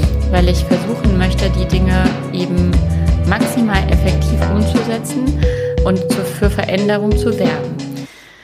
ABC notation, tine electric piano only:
X:1
M:4/4
L:1/8
Q:"Swing 16ths" 1/4=89
K:C#m
V:1 name="Tine electric piano" clef=bass
C, E, C, G, C, B, C, C | =D, E, D, =G, D, B, D, =D | C, E, C, G, C, B, C, C |]